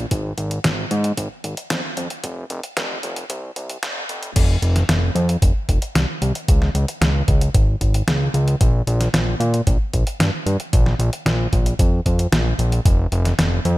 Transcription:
0.11 G#1, kick, closed hi-hat
0.38 G#1, closed hi-hat
0.51 closed hi-hat
0.64 G#1, kick, snare, closed hi-hat
0.91 G#2, closed hi-hat
1.04 closed hi-hat
1.17 G#1, kick, closed hi-hat
1.44 G#1, closed hi-hat
1.57 closed hi-hat
1.70 F2, kick, snare, closed hi-hat
1.97 F2, closed hi-hat
2.10 closed hi-hat
2.24 F1, kick, closed hi-hat
2.50 F1, closed hi-hat
2.63 closed hi-hat
2.77 F1, kick, snare, closed hi-hat
3.03 F1, closed hi-hat
3.16 closed hi-hat
3.30 C2, kick, closed hi-hat
3.56 C2, closed hi-hat
3.70 closed hi-hat
3.83 F1, kick, snare, closed hi-hat
4.09 F1, closed hi-hat
4.23 closed hi-hat
4.36 F1, kick, closed hi-hat, crash
4.62 F1, closed hi-hat
4.76 snare, closed hi-hat
4.89 F1, snare, closed hi-hat
5.15 F2, closed hi-hat
5.29 closed hi-hat
5.42 F1, kick, closed hi-hat
5.69 F1, kick, closed hi-hat
5.82 closed hi-hat
5.95 C2, snare, closed hi-hat
6.22 C2, closed hi-hat
6.35 closed hi-hat
6.48 C#2, kick, closed hi-hat
6.62 snare
6.75 C#2, closed hi-hat
6.88 closed hi-hat
7.01 C#2, snare, closed hi-hat
7.28 C#2, kick, closed hi-hat
7.41 closed hi-hat
7.55 G#1, kick, closed hi-hat
7.81 G#1, kick, closed hi-hat
7.94 closed hi-hat
8.08 C#2, snare, closed hi-hat
8.34 C#2, closed hi-hat
8.48 closed hi-hat
8.61 A#1, kick, closed hi-hat
8.87 A#1, closed hi-hat
9.01 snare, closed hi-hat
9.14 A#1, snare, closed hi-hat
9.40 A#2, closed hi-hat
9.54 closed hi-hat
9.67 A#1, kick, closed hi-hat
9.94 A#1, kick, closed hi-hat
10.07 closed hi-hat
10.20 G2, snare, closed hi-hat
10.46 G2, closed hi-hat
10.60 closed hi-hat
10.73 A#1, kick, closed hi-hat
10.86 snare
10.99 A#1, closed hi-hat
11.13 closed hi-hat
11.26 A#1, snare, closed hi-hat
11.53 A#1, kick, closed hi-hat
11.66 closed hi-hat
11.79 F2, kick, closed hi-hat
12.06 F2, kick, closed hi-hat
12.19 closed hi-hat
12.32 A#1, snare, closed hi-hat
12.59 A#1, closed hi-hat
12.72 closed hi-hat
12.85 F1, kick, closed hi-hat
13.12 F1, closed hi-hat
13.25 snare, closed hi-hat
13.39 F1, snare, closed hi-hat
13.65 F2, closed hi-hat

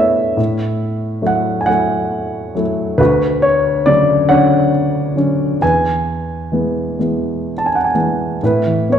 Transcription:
Already playing: A2 A3 B3 E4 C#5 D5 E5
0.37 A2
1.22 F#3 A3 E4
1.27 F#5
1.61 G#5
1.66 F#3 A3 E4 F#5
2.55 F#3 A3 E4
2.98 D2 F#4 B4
3.42 C#5
3.86 C#3 D3 F#3 D5
4.29 D3 F#3 C#4 C#5 F#5
5.16 D3 F#3 C#4
5.61 E2 B4 G#5
6.52 E3 G#3 B3
6.99 E3 G#3 B3
7.58 A5
7.66 G#5
7.75 F#5
7.84 G#5
7.94 E3 G#3 B3
8.43 A2 E4 B4
8.66 E3
8.89 B3 C#5

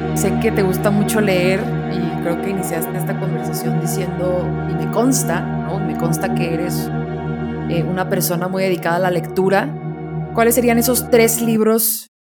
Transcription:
Already playing: D#2 D#3 A#3 F#4 F5
8.14 D#2 D#3 F#4
9.08 F5
9.13 A#3
9.18 F4

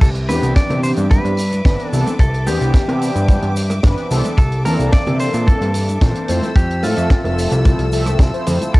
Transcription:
0.01 C2 A4 B4 E5 D6, kick, closed hi-hat, crash, tambourine, shaker
0.15 closed hi-hat, tambourine
0.29 E2 E3 B3 C4 D4 G4 B4, open hi-hat, tambourine, high bongo, high conga, shaker
0.43 C2, closed hi-hat, tambourine, shaker
0.56 D5, kick, snare, closed hi-hat, tambourine, shaker
0.70 C3 E3 B3 C4 D4 G4, closed hi-hat, tambourine, high bongo, high conga, low conga
0.83 C5, open hi-hat, tambourine, shaker
0.96 G2, closed hi-hat, tambourine, high bongo, shaker
1.10 E3 B3 C4 D4 G4 B4, kick, closed hi-hat, tambourine, high conga, shaker
1.25 G2, closed hi-hat, tambourine
1.37 open hi-hat, tambourine, shaker
1.52 closed hi-hat, tambourine, high conga, shaker
1.65 G1 E3 B3 C4 D4 B4, kick, snare, closed hi-hat, tambourine, shaker
1.79 closed hi-hat, tambourine
1.89 C2 E3 B3 C4 A4
1.93 D4 A4, open hi-hat, tambourine, shaker
2.06 closed hi-hat, tambourine, high bongo, high conga, shaker
2.19 C2 A4, kick, closed hi-hat, tambourine, shaker
2.34 closed hi-hat, tambourine
2.46 E2 E3 B3 C4 D4 G4, open hi-hat, tambourine, high bongo, high conga, shaker
2.61 C2, closed hi-hat, tambourine, shaker
2.74 kick, snare, closed hi-hat, tambourine, shaker
2.87 C3 E3 B3 C4 D4 G4, closed hi-hat, tambourine, high bongo, high conga
3.01 open hi-hat, tambourine, shaker
3.15 G2, closed hi-hat, tambourine, high bongo, shaker
3.28 E3 B3 C4 D4 G4, kick, closed hi-hat, tambourine, high conga, shaker
3.42 G2, closed hi-hat, tambourine
3.56 open hi-hat, tambourine, shaker
3.70 cross-stick, closed hi-hat, tambourine, high bongo, high conga, shaker
3.83 G1 E3 B3 C4 D4 B4, kick, snare, closed hi-hat, tambourine, shaker
3.97 closed hi-hat, tambourine
4.10 C2 E3 B3 C4 D4 A4, open hi-hat, tambourine, shaker
4.24 closed hi-hat, tambourine, high conga, shaker
4.38 C2 A#3 A4 A5, kick, closed hi-hat, tambourine, shaker
4.52 closed hi-hat, tambourine
4.65 E2 E3 A#3 C4 D4 A4 A#4, open hi-hat, tambourine, high bongo, high conga, shaker
4.79 C2, closed hi-hat, tambourine, shaker
4.92 D5, kick, snare, closed hi-hat, tambourine, shaker
5.06 C3 E3 A#3 C4 D4 A4, closed hi-hat, tambourine, high bongo, high conga, low conga
5.19 C5, open hi-hat, tambourine, shaker
5.34 A#2, closed hi-hat, tambourine, high bongo, shaker
5.46 E3 A#3 C4 D4 A4, kick, closed hi-hat, tambourine, high conga, shaker
5.61 G2, closed hi-hat, tambourine
5.74 open hi-hat, tambourine, shaker
5.89 closed hi-hat, tambourine, high conga, shaker
6.01 A#1 E3 A#3 C4 D4 C5, kick, snare, closed hi-hat, tambourine, shaker
6.15 closed hi-hat, tambourine
6.28 F2 F3 A3 C4 E4 A4 C5 E6, open hi-hat, tambourine, shaker
6.42 closed hi-hat, tambourine, high bongo, high conga, shaker
6.56 F2 G4, kick, closed hi-hat, tambourine, shaker
6.70 closed hi-hat, tambourine
6.83 A2 F3 A3 C4 F4 A4 E5, open hi-hat, tambourine, high bongo, high conga, shaker
6.96 F2, closed hi-hat, tambourine, shaker
7.10 kick, snare, closed hi-hat, tambourine, shaker
7.24 F1 F3 A3 C4 A4 E5, closed hi-hat, tambourine, high bongo, high conga
7.39 open hi-hat, tambourine, shaker
7.51 C2, closed hi-hat, tambourine, high bongo, shaker
7.64 F3 A3 C4 E4 A4, kick, closed hi-hat, tambourine, high conga, shaker
7.79 C2, closed hi-hat, tambourine
7.92 F3 A3 C4 A4 E5, open hi-hat, tambourine, shaker
8.06 cross-stick, closed hi-hat, tambourine, high bongo, high conga, shaker
8.19 C2, kick, snare, closed hi-hat, tambourine, shaker
8.33 F3 A3 C4 E4 C5, closed hi-hat, tambourine
8.47 F2, open hi-hat, tambourine, low conga, shaker
8.61 closed hi-hat, tambourine, high conga, shaker
8.74 C2 A4 B4 E5 D6, kick, closed hi-hat, tambourine, shaker

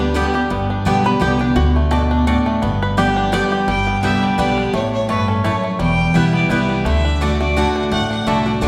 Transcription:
Already playing: D2 B4
0.00 B3 D4 G4
0.14 D3 G3 B3 G4 D5 G5
0.34 B3 G4
0.50 G1 G2 B3
0.70 D4
0.85 B1 D3 G3 B3 G4 D5 G5
1.04 B3 G4 B4
1.20 C2 D3 G3 B3 G4 D5 G5
1.39 B3 D4 G4
1.56 D2 D3 F#4
1.76 A3
1.91 B2 A3 F#4 A4 D5 A5
2.11 D4
2.27 A2 A3 D4 F#4 D5 A5
2.46 A3
2.62 G1 G2 B3
2.82 B4
2.97 D3 G3 B3 G4 D5 G5
3.16 D4
3.32 D3 G3 B3 G4 D5 G5
3.52 G4
3.67 G1 G2 G3 G5
3.87 B3
4.03 C2 D3 G3 B3 D4 G4 D5 E5 G5
4.23 G3 D5
4.38 B1 D3 G3 B3 G4 D5 G5
4.58 D4
4.73 A1 A2 A3 C#5
4.93 C#5
5.09 G2 A3 E4 B4 C#5 A5
5.28 C#4 A4
5.44 F#2 A3 E4 C#5 A5
5.64 A3
5.79 E1 E2 G3 G5
6.14 B1 E3 G3 B3 E4 B4 E5 G5
6.33 B3 D5
6.49 C2 E3 G3 B3 E4 B4 D5 G5
6.69 G3
6.85 D2 D3 A3 E5
7.05 D4
7.21 D3 A3 D4 F#4 D5 A5
7.40 A3 D4 F#4 D5
7.56 D3 A3 D4 F#4 D5 F#5 A5
7.76 D4
7.92 A1 A2 A3 F#5
8.11 D4 F#5
8.26 C2 D3 A3 D4 F#4 D5 E5 A5
8.46 D4 F#4 D5
8.61 D2 D3 A3 D4 F#4 D5 A5

